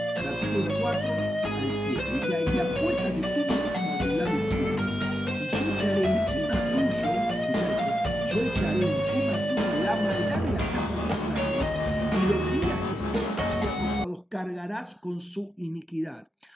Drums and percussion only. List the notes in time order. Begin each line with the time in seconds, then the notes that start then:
2.47 kick, closed hi-hat
2.73 closed hi-hat
2.99 closed hi-hat
3.25 closed hi-hat
3.50 snare, closed hi-hat
3.75 closed hi-hat
4.00 kick, closed hi-hat
4.26 closed hi-hat
4.50 kick, closed hi-hat
4.77 closed hi-hat
5.01 closed hi-hat
5.27 closed hi-hat
5.52 snare, closed hi-hat
5.78 closed hi-hat
6.03 closed hi-hat
6.28 kick, closed hi-hat
6.52 kick, closed hi-hat
6.78 closed hi-hat
7.03 closed hi-hat
7.28 closed hi-hat
7.54 snare, closed hi-hat
7.80 closed hi-hat
8.05 kick, closed hi-hat
8.30 closed hi-hat
8.55 kick, closed hi-hat
8.81 closed hi-hat
9.07 closed hi-hat
9.32 closed hi-hat
9.57 snare, closed hi-hat
9.83 closed hi-hat
10.09 snare
10.22 high tom
10.34 mid tom
10.47 floor tom
10.59 kick, crash
10.85 open hi-hat
11.09 snare, open hi-hat
11.34 open hi-hat
11.60 kick, open hi-hat
11.86 kick, open hi-hat
12.11 snare, open hi-hat
12.37 open hi-hat
12.62 kick, open hi-hat
12.88 open hi-hat
13.14 snare, open hi-hat
13.39 kick, open hi-hat
13.52 kick
13.64 kick, open hi-hat
13.90 open hi-hat